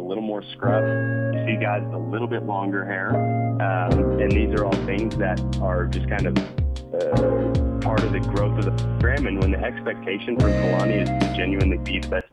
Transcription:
0.00 0.61 C3 medium
0.00 0.63 A#3 medium
0.00 0.64 D#4 medium
0.00 0.65 G4 medium
0.00 0.66 C5 medium
0.63 3.04 A#2 medium
0.63 3.06 A#3 medium
0.68 3.07 C#4 medium
0.68 3.08 G#4 medium
0.68 1.35 C#5 medium
0.74 3.10 C#5 medium
1.33 1.69 D#5 medium
3.09 3.91 A#2 soft
3.09 3.88 A#3 soft
3.09 3.92 C#4 soft
3.09 3.93 G#4 soft
3.09 3.48 F5 medium
3.14 3.93 D#5 medium
3.88 7.10 C3 medium
3.88 7.11 A#3 medium
3.92 4.53 C2 loud
3.92 7.12 D#4 medium
3.92 7.14 G4 medium
3.92 kick loud
3.92 closed hi-hat medium
3.98 7.15 C5 medium
4.31 kick medium
4.31 closed hi-hat medium
4.56 5.09 A#1 medium
4.56 closed hi-hat soft
4.72 snare loud
4.72 closed hi-hat medium
4.98 closed hi-hat soft
5.11 6.15 C2 medium
5.11 closed hi-hat medium
5.37 closed hi-hat soft
5.53 closed hi-hat medium
5.93 closed hi-hat medium
6.18 6.34 C2 medium
6.18 closed hi-hat soft
6.36 snare loud
6.36 closed hi-hat medium
6.58 kick medium
6.76 closed hi-hat medium
7.01 closed hi-hat soft
7.12 7.80 A#1 medium
7.12 10.34 A#2 medium
7.12 10.35 A#3 medium
7.17 10.37 C#4 medium
7.17 10.38 G#4 medium
7.17 closed hi-hat medium
7.23 10.40 C5 medium
7.55 kick medium
7.55 closed hi-hat medium
7.80 8.34 G#1 medium
7.80 closed hi-hat soft
7.97 snare loud
7.97 closed hi-hat medium
8.23 closed hi-hat soft
8.36 9.14 A#1 medium
8.36 closed hi-hat medium
8.62 closed hi-hat soft
8.78 closed hi-hat medium
9.01 kick medium
9.18 9.57 A#1 medium
9.18 closed hi-hat medium
9.42 kick medium
9.42 closed hi-hat soft
10.36 12.21 C3 medium
10.36 12.21 A#3 medium
10.36 kick loud
10.36 crash loud
10.40 12.21 C2 loud
10.40 12.21 D#4 medium
10.40 12.21 G4 medium
10.40 11.08 D#5 loud
10.40 closed hi-hat medium
10.46 12.21 C5 medium
10.80 closed hi-hat medium
11.06 11.42 F5 medium
11.06 closed hi-hat medium
11.20 snare loud
11.20 closed hi-hat medium
11.20 tambourine medium
11.61 kick medium
11.61 closed hi-hat medium
11.86 closed hi-hat soft
12.02 closed hi-hat medium

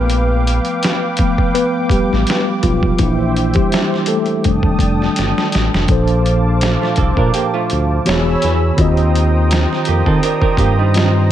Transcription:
0.00 0.59 A#1 loud
0.00 1.18 F3 medium
0.00 1.18 A3 soft
0.00 1.18 B3 medium
0.00 1.53 B4 medium
0.00 2.96 B4 medium
0.00 2.96 F5 medium
0.00 2.96 G5 medium
0.00 4.40 D6 medium
0.10 closed hi-hat medium
0.47 closed hi-hat medium
0.65 closed hi-hat soft
0.83 snare loud
0.83 closed hi-hat medium
1.17 1.51 F3 soft
1.17 1.51 A3 soft
1.17 1.52 B3 medium
1.17 kick medium
1.17 closed hi-hat medium
1.38 kick medium
1.55 1.71 B3 medium
1.55 1.71 B4 loud
1.55 closed hi-hat medium
1.90 1.98 A1 soft
1.90 2.60 G3 medium
1.90 2.59 G4 medium
1.90 kick medium
1.90 closed hi-hat medium
2.13 2.25 A1 medium
2.13 snare soft
2.27 snare loud
2.27 closed hi-hat medium
2.63 2.92 B1 medium
2.63 2.97 F3 medium
2.63 3.00 F4 medium
2.63 kick medium
2.63 closed hi-hat medium
2.83 kick medium
2.98 3.56 A#1 loud
2.98 3.51 E3 medium
2.98 3.48 A#3 soft
2.98 3.48 D4 medium
2.98 3.56 E4 medium
2.98 4.42 C5 medium
2.98 4.42 E5 medium
2.98 4.42 G5 medium
2.98 kick loud
2.98 closed hi-hat medium
3.36 closed hi-hat medium
3.54 4.05 G3 medium
3.54 4.09 G4 medium
3.54 kick medium
3.54 closed hi-hat soft
3.72 snare loud
3.72 closed hi-hat medium
3.94 snare soft
4.06 4.44 A3 medium
4.06 4.76 A4 medium
4.06 closed hi-hat medium
4.26 closed hi-hat soft
4.44 4.74 F1 loud
4.44 4.93 D#3 medium
4.44 4.93 G3 soft
4.44 4.93 A3 soft
4.44 5.87 D4 medium
4.44 4.93 D4 medium
4.44 5.87 G5 medium
4.44 5.87 A5 medium
4.44 5.87 D#6 medium
4.44 kick medium
4.44 closed hi-hat medium
4.63 kick medium
4.79 5.08 F1 medium
4.79 kick medium
4.79 closed hi-hat medium
5.02 snare soft
5.16 5.33 G1 loud
5.16 snare medium
5.16 closed hi-hat medium
5.38 snare medium
5.52 5.69 A1 medium
5.52 snare medium
5.52 closed hi-hat medium
5.74 5.86 F1 medium
5.74 snare medium
5.87 6.77 A#1 loud
5.87 8.01 A#2 medium
5.87 8.01 F3 medium
5.87 8.02 D4 medium
5.87 8.02 A4 medium
5.87 8.03 C5 medium
5.87 8.03 F5 medium
5.87 8.03 A5 medium
5.87 8.03 D6 medium
5.87 kick loud
5.87 closed hi-hat medium
5.92 8.03 C5 medium
6.07 closed hi-hat soft
6.26 closed hi-hat medium
6.61 snare loud
6.61 closed hi-hat medium
6.82 6.97 A3 medium
6.82 6.97 F4 medium
6.82 snare soft
6.96 7.13 C2 medium
6.96 7.16 C4 medium
6.96 7.16 A4 medium
6.96 kick medium
6.96 closed hi-hat medium
7.17 7.31 A#2 medium
7.17 7.33 D4 medium
7.17 7.33 A#4 medium
7.17 kick medium
7.34 7.52 A#3 medium
7.34 7.52 G4 medium
7.34 closed hi-hat medium
7.54 8.04 A3 medium
7.54 8.03 F4 medium
7.70 7.99 D2 medium
7.70 closed hi-hat medium
8.05 8.35 E1 loud
8.05 8.77 E3 medium
8.05 8.78 B3 medium
8.05 8.78 F#4 medium
8.05 8.13 G4 medium
8.05 8.77 C#5 medium
8.05 8.79 C#5 medium
8.05 8.77 G#5 medium
8.05 8.77 B5 medium
8.05 8.77 E6 medium
8.05 closed hi-hat medium
8.09 snare loud
8.13 8.81 G#4 medium
8.42 8.71 E2 medium
8.42 snare soft
8.42 closed hi-hat medium
8.76 9.66 D#2 loud
8.76 10.90 D#3 medium
8.76 10.90 C4 medium
8.76 10.91 F4 medium
8.76 8.86 F#4 medium
8.76 11.31 C5 medium
8.76 11.31 G5 medium
8.76 11.31 A#5 medium
8.76 11.31 D#6 medium
8.76 kick loud
8.76 closed hi-hat medium
8.81 10.92 D#5 medium
8.86 10.95 G4 medium
8.97 closed hi-hat soft
9.15 closed hi-hat medium
9.51 snare loud
9.51 closed hi-hat medium
9.73 snare soft
9.85 10.03 F2 medium
9.85 10.05 A#3 medium
9.85 10.05 G4 medium
9.85 closed hi-hat medium
10.06 10.20 D#3 loud
10.06 10.22 C4 medium
10.06 10.22 A4 medium
10.06 kick medium
10.23 10.41 D4 medium
10.23 10.40 A#4 medium
10.23 closed hi-hat medium
10.42 10.58 D4 medium
10.42 10.58 A#4 medium
10.42 kick medium
10.57 11.31 G2 medium
10.57 10.77 A#3 medium
10.57 10.77 G4 medium
10.57 kick loud
10.57 closed hi-hat medium
10.79 11.31 G3 medium
10.79 11.31 D#4 medium
10.94 11.31 D#3 medium
10.94 11.31 C4 soft
10.94 11.31 F4 medium
10.94 11.31 G4 medium
10.94 11.31 D#5 medium
10.94 snare loud
10.94 closed hi-hat medium

